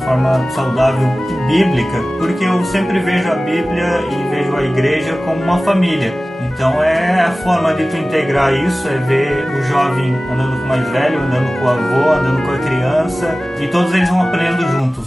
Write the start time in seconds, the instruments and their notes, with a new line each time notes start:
Already playing: bassoon D#2, french horn D#3, clarinet D#4, oboe F#4, flute F#5
0.16 french horn F#3, clarinet F#4, oboe A#4, flute G#5
0.36 french horn D#3, clarinet D#4, oboe F#4, flute A#5
0.56 french horn F#3, clarinet F#4, oboe A#4, flute C#6
0.76 bassoon G#2, french horn B3, clarinet D#4, oboe B4, flute B5
0.96 french horn G#3, clarinet B3, oboe G#4, flute G#5
1.17 french horn B3, clarinet D#4, oboe B4, flute B5
1.37 french horn G#3, clarinet B3, oboe G#4, flute A#5
1.58 bassoon C#3, french horn F3, clarinet F4, oboe C#5, flute G#5
1.78 french horn G#3, clarinet C#4, oboe G#4, flute B5
2.00 french horn F3, clarinet F4, oboe C#5, flute C#6
2.19 french horn G#3, clarinet C#4, oboe G#4, flute D#6
2.40 bassoon A#2, french horn A#3, clarinet F#4, oboe C#5, flute C#6
2.60 french horn F#3, clarinet C#4, oboe A#4, flute A#5
2.81 french horn A#3, clarinet F#4, oboe C#5, flute G#5
3.03 french horn F#3, clarinet C#4, oboe A#4, flute F#5
3.24 bassoon B2, french horn G#3, clarinet D#4, oboe G#4, flute G#5
3.34 flute F#5
3.56 flute G#5
3.66 french horn G#3, clarinet D#4, oboe G#4, flute G#5
3.87 flute B5
4.09 bassoon C3, french horn F#3, clarinet D#4, oboe G#4, flute G#5
4.30 flute F#5
4.52 flute F5
4.73 flute D#5
4.95 bassoon C#3, french horn F3, clarinet C#4, oboe G#4, flute C#5
5.41 oboe F4
5.63 oboe F#4
5.86 oboe G#4
6.07 oboe G#4
6.50 oboe B4
6.72 bassoon F#2, french horn F#3, clarinet A#3, oboe C#5, flute A#5
6.94 french horn G#3
7.16 flute F#5
7.37 oboe F#5
7.57 french horn F#3, clarinet D#4, oboe D#5, flute F#5
7.79 oboe C#5
8.00 bassoon A#2, clarinet C#4, oboe D#5
8.22 oboe C#5
8.42 bassoon B2, french horn F#3, clarinet D#4, oboe B4, flute G#5
8.64 clarinet D#4
8.84 french horn D#3, flute F#5
9.05 french horn F3, oboe A#4
9.27 french horn D#3, clarinet D#4, oboe B4
9.49 oboe F#4
9.69 french horn F#3, clarinet C#4, flute B5
9.90 oboe A#4, flute A#5
10.11 bassoon B2, french horn G#3, clarinet B3, oboe B4
10.32 clarinet D#4
10.52 french horn G#3
10.73 oboe F5
10.93 french horn F3, clarinet C#4, oboe C#5, flute G#5
11.15 oboe B4
11.35 french horn G#3, clarinet B3, oboe C#5, flute G#5
11.56 oboe B4
11.76 bassoon A#2, french horn F#3, clarinet C#4, oboe A#4
11.97 french horn F#3
12.17 flute A#5
12.38 oboe G#4
12.58 french horn D#3, clarinet D#4, oboe A#4, flute F#5
12.78 french horn F3
12.99 french horn F#3, clarinet C#4, flute F#5
13.19 oboe B4
13.40 bassoon A#2, oboe C#5
13.80 french horn F#3, clarinet E4, flute F#5
14.00 oboe G#5
14.21 bassoon A#2, oboe F#5
14.62 french horn F#3, clarinet E4, oboe E5, flute F#5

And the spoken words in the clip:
forma saudável e bíblica, porque eu sempre vejo a Bíblia e vejo a igreja como uma família. Então é a forma de tu integrar isso, é ver o jovem andando com o mais velho, andando com o avô, andando com a criança e todos eles vão aprendendo juntos,